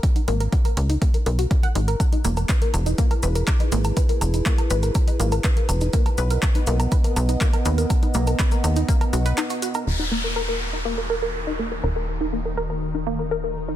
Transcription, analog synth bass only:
\new Staff \with { instrumentName = "Analog synth bass" } { \clef bass \time 4/4 \key ees \phrygian \tempo 4 = 122 r8 aes,,8 r8 des,8 r8 ces,8 r8 aes,,8 | r8 e,,8 r8 e,,8 r8 e,,8 r8 gis,,8 | r8 e,,8 r8 gis,,8 r8 gis,,8 r8 e,,8 | r8 b,,8 r8 b,,8 r8 b,,8 r8 dis,8 |
r8 b,,8 r8 dis,8 r8 b,,8 r4 | ees,,1 | ees,,1 | }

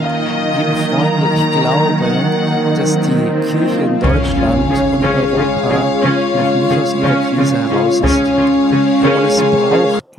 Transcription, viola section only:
\new Staff \with { instrumentName = "Viola section" } { \time 6/8 \key des \major \tempo 4. = 60 r2. | r2. | des'8 <des' f'>8 <des' aes'>8 des'8 <des' f'>8 <des' aes'>8 | des'8 <des' f'>8 <des' aes'>8 des'8 <des' f'>8 <des' aes'>8 |
des'8 <des' f'>8 <des' aes'>8 des'8 <des' f'>8 <des' aes'>8 | }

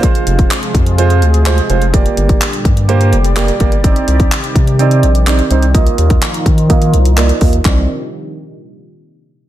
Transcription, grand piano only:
\new Staff \with { instrumentName = "Grand piano" } { \time 4/4 \key c \minor \tempo 4 = 126 << { r1 | r1 | r1 | r2. ees''4 |
r1 | } \\ { <aes f' c''>4 r4 <aes f' c''>8 r8 <aes f' c''>16 r16 <aes f' c''>16 r16 | <bes g' d''>4 r4 <bes g' c''>8 r8 <bes g' d''>16 r16 <bes g' d''>16 r16 | <c' ees' d''>4 r4 <c' ees' d''>8 r8 <c' ees' d''>16 r16 <c' ees' c''>16 r16 | <bes f' ees''>4 r4 <bes f' ees''>8 r8 <bes f' d''>16 r16 <bes f' ees''>16 r16 |
<c' ees' d''>8 r2. r8 | } >> }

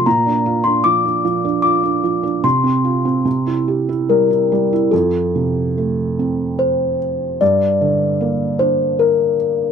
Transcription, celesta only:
\new Staff \with { instrumentName = "Celesta" } { \time 3/4 \key f \major \tempo 4 = 74 bes''8. c'''16 d'''4 d'''4 | c'''4. r8 bes'4 | a'2 c''4 | d''4. c''8 bes'4 | }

